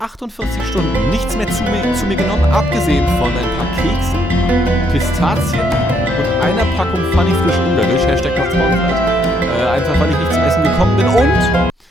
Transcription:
0.41 A1 E3 A3 C4 E4, high conga, claves
0.59 A3 C4 E4 A4, high conga
0.76 E3 A3 C4 E4, high conga
0.94 F1 A3 C4 E4, high conga, claves
1.12 muted steel-string acoustic guitar stroke, high conga
1.29 A3 C4 F4, high conga
1.47 E1 C3 F3 A3 C4 F4, high conga, claves
1.66 B3
1.82 B2 D3 G#3 B3 E4, high conga
2.00 G#3 B3 E4, high conga
2.17 B2 D3 G#3 B3 D4 E4, high conga, claves
2.35 D2 G#3 B3 E4, high conga
2.53 D4, muted steel-string acoustic guitar stroke, high conga
2.71 A3 D4 F4, high conga, claves
2.88 A1 D3 A3 D4 F4, high conga
3.07 C4, high conga
3.24 E3 A3 C4 E4, high conga, claves
3.41 A3 C4 E4 A4, high conga
3.58 E3 A3 C4 E4, high conga
3.77 F1 A3 C4 E4, high conga, claves
3.94 muted steel-string acoustic guitar stroke, high conga
4.12 A3 C4 F4, high conga
4.30 E1 C3 F3 A3 C4 F4, high conga, claves
4.49 B3
4.66 B2 D3 G#3 B3 E4, high conga
4.82 G#3 B3 E4
5.00 B2 D3 G#3 B3 D4 E4, claves
5.18 D2 G#3 B3 E4, high conga
5.35 D4, muted steel-string acoustic guitar stroke, low conga
5.52 B1 A3 D4 F4, low conga, claves
5.58 E5
5.70 A1 D3 A3 D4 F4, low conga
5.89 C4 D5, low conga
6.06 E3 G3 C4 E4 C5, high conga, claves
6.24 G3 C4 E4 G4, high conga
6.41 E3 G3 C4 E4, high conga
6.59 E2 G3 C4 E4, high conga, claves
6.77 A4, muted steel-string acoustic guitar stroke, high conga
6.95 G3 C4 E4 G4, high conga
7.12 F2 E3 G3 C4 E4, high conga, claves
7.31 G4 A4
7.47 F3 G3 C4 F4 C5, high conga
7.65 G3 C4 F4, high conga
7.83 F3 G3 C4 F4 G4, high conga, claves
8.00 C2 G3 C4 F4, high conga
8.17 C4 C5, muted steel-string acoustic guitar stroke, high conga
8.34 B1 G3 C4 F4 G4, high conga, claves
8.39 G5
8.45 F5
8.53 A1 F3 G3 C4 F4 G5, high conga
8.71 C5, high conga
8.75 F5
8.88 E3 A3 C4 E4 E5, high conga, claves
9.05 A3 C4 E4 A4, high conga
9.22 E3 A3 C4 E4, high conga
9.41 E2 A3 C4 E4, high conga, claves
9.59 C5, muted steel-string acoustic guitar stroke, high conga
9.76 A3 C4 E4 B4, high conga
9.94 E2 E3 A3 C4 E4, high conga, claves
10.13 G#4 C5
10.29 B2 E3 G#3 B3 E4 E5, high conga
10.47 G#3 B3 E4, high conga
10.65 B2 E3 G#3 B3 E4 G#4, high conga, claves
10.82 G#2 G#3 B3 E4, high conga
11.00 B3 E5, muted steel-string acoustic guitar stroke
11.17 D2 G#3 B3 E4 G#4, high conga, claves
11.21 G#5
11.34 C2 B2 E3 G#3 B3 E4, high conga
11.54 C5 F5, high conga

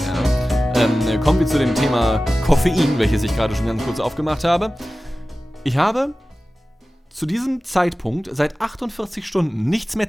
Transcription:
Already playing: C#4
0.00 B4 G#5
0.13 A#1, snare
0.24 B1 B3 D#4 F#4 D#5, kick, closed hi-hat, tambourine
0.49 B3 D#4 F#4 D#5, kick, closed hi-hat
0.75 B3 D#4 F#4 B4 D#5, snare, closed hi-hat, tambourine
1.00 A#1 B3 D#4 F#4 D#5, closed hi-hat
1.13 B1
1.25 B1 B3 D#4 F#4 A4 D#5, kick, closed hi-hat, tambourine
1.50 G#1 B3 F#4 A4 D#5, closed hi-hat
1.64 snare
1.76 A1 B3 D#4 F#4 A4 B4 D#5, snare, closed hi-hat, tambourine
2.01 G#1 B3 F#4 A4 D#5, kick, closed hi-hat
2.13 A1
2.26 B1 B3 E4 G#4 E5, kick, closed hi-hat, tambourine
2.52 B3 E4 G#4 E5, closed hi-hat
2.76 B3 E4 G#4 A#4 B4, snare, closed hi-hat, tambourine
3.02 A#1 B3 D#4 E4 G#4 E5, kick, closed hi-hat
3.16 B1
3.27 C#2 C#4 E4 G#4 E5, kick, closed hi-hat, tambourine
3.53 A#1 C#4 E4 G#4 E5, kick, closed hi-hat
3.77 B1 C#4 E4 G#4 C#5 E5, snare, closed hi-hat, tambourine
4.04 G#1 C#4 E4 G#4 E5, closed hi-hat
4.16 A#1
4.29 B1 B3 D#4 F#4 D#5, kick, closed hi-hat, tambourine
4.53 B3 D#4 F#4 D#5, kick, closed hi-hat
4.79 B3 D#4 F#4 B4 D#5, snare, closed hi-hat, tambourine
5.04 A#1 B3 D#4 F#4 D#5, closed hi-hat
5.16 B1
5.29 B1 B3 D#4 F#4 A4 D#5, kick, closed hi-hat, tambourine
5.54 G#1 B3 F#4 A4 D#5, closed hi-hat
5.79 A1 B3 D#4 F#4 A4 B4 D#5, snare, closed hi-hat, tambourine
6.04 G#1 B3 F#4 A4 D#5, kick, closed hi-hat
6.18 A1, snare
6.29 B1 B3 E4 G#4 E5, kick, closed hi-hat, tambourine
6.55 B3 E4 G#4 E5, closed hi-hat
6.79 B3 E4 G#4 B4 E5, snare, closed hi-hat, tambourine
7.05 A#1 B3 C#4 E4 G#4 E5, closed hi-hat
7.19 B1
7.29 B1 B3 D#4 F#4 D#5, kick, closed hi-hat, tambourine
7.55 G#1 B3 D#4 F#4 D#5, kick, closed hi-hat
7.68 snare
7.79 B3 D#4 F#4 B4 D#5, snare, tambourine
7.94 A#1
8.05 G#1 B3 D#4 F#4 D#5, snare
8.19 A#1, snare

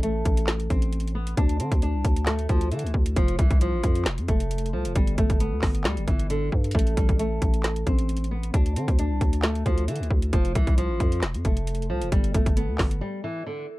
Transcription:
Already playing: A1
0.03 A3, closed hi-hat
0.25 A1, kick, closed hi-hat
0.37 closed hi-hat
0.47 snare, clap, closed hi-hat
0.60 closed hi-hat
0.70 A1 C4, kick, closed hi-hat
0.82 closed hi-hat
0.93 closed hi-hat
1.00 closed hi-hat
1.07 closed hi-hat
1.15 B3
1.27 closed hi-hat
1.37 D2 D4, kick, closed hi-hat
1.49 closed hi-hat
1.60 D3 C4, closed hi-hat
1.72 D2, kick, closed hi-hat
1.82 D4, closed hi-hat
1.94 C2
2.04 D2, kick, closed hi-hat
2.16 closed hi-hat
2.26 A3, snare, clap, closed hi-hat
2.39 closed hi-hat
2.49 D2 F3, kick, closed hi-hat
2.61 closed hi-hat
2.72 D3 E3, closed hi-hat
2.79 closed hi-hat
2.84 D2, closed hi-hat
2.94 D2, kick
3.06 closed hi-hat
3.16 F1 F3, kick, closed hi-hat
3.28 closed hi-hat
3.39 C2 E3, kick, closed hi-hat
3.51 kick, closed hi-hat
3.61 F3, closed hi-hat
3.73 A1
3.84 F2, kick, closed hi-hat
3.95 closed hi-hat
4.05 E1, snare, clap, closed hi-hat
4.18 F2, closed hi-hat
4.28 F1 A3, kick, closed hi-hat
4.40 closed hi-hat
4.51 closed hi-hat
4.58 closed hi-hat
4.66 closed hi-hat
4.73 C2 F3
4.85 F1, closed hi-hat
4.96 G1 G3, kick, closed hi-hat
5.07 closed hi-hat
5.18 G1 A3, kick, closed hi-hat
5.30 kick, closed hi-hat
5.40 B3, closed hi-hat
5.52 D2
5.62 G1, kick, snare, clap, open hi-hat
5.75 closed hi-hat
5.84 D2 G3, snare, clap, closed hi-hat
5.97 G1, closed hi-hat
6.08 G1 E3, kick, closed hi-hat
6.19 closed hi-hat
6.30 D3, closed hi-hat
6.52 G2, kick
6.64 closed hi-hat
6.71 A1 A3, kick, closed hi-hat
6.79 closed hi-hat
6.87 closed hi-hat
6.97 A1 G3, kick, closed hi-hat
7.09 kick, closed hi-hat
7.19 A3, closed hi-hat
7.42 A1, kick, closed hi-hat
7.54 closed hi-hat
7.63 snare, clap, closed hi-hat
7.76 closed hi-hat
7.86 A1 C4, kick, closed hi-hat
7.99 closed hi-hat
8.09 closed hi-hat
8.17 closed hi-hat
8.24 closed hi-hat
8.31 B3
8.43 closed hi-hat
8.54 D2 D4, kick, closed hi-hat
8.66 closed hi-hat
8.76 D3 C4, closed hi-hat
8.88 D2, kick, closed hi-hat
8.99 D4, closed hi-hat
9.11 C2
9.21 D2, kick, closed hi-hat
9.33 closed hi-hat
9.43 A3, snare, clap, closed hi-hat
9.55 closed hi-hat
9.66 D2 F3, kick, closed hi-hat
9.78 closed hi-hat
9.88 D3 E3, closed hi-hat
9.96 closed hi-hat
10.00 D2, closed hi-hat
10.10 D2, kick
10.22 closed hi-hat
10.33 F1 F3, kick, closed hi-hat
10.45 closed hi-hat
10.55 C2 E3, kick, closed hi-hat
10.67 kick, closed hi-hat
10.78 F3, closed hi-hat
10.90 A1
11.00 F2, kick, closed hi-hat
11.12 closed hi-hat
11.22 E1, snare, clap, closed hi-hat
11.34 F2, closed hi-hat
11.45 F1 A3, kick, closed hi-hat
11.57 closed hi-hat
11.67 closed hi-hat
11.75 closed hi-hat
11.82 closed hi-hat
11.90 C2 F3
12.01 F1, closed hi-hat
12.12 G1 G3, kick, closed hi-hat
12.24 closed hi-hat
12.34 G1 A3, kick, closed hi-hat
12.46 kick, closed hi-hat
12.57 B3, closed hi-hat
12.69 D2
12.78 G1, kick, snare, clap, open hi-hat
12.91 closed hi-hat
13.01 G3
13.24 E3
13.46 D3

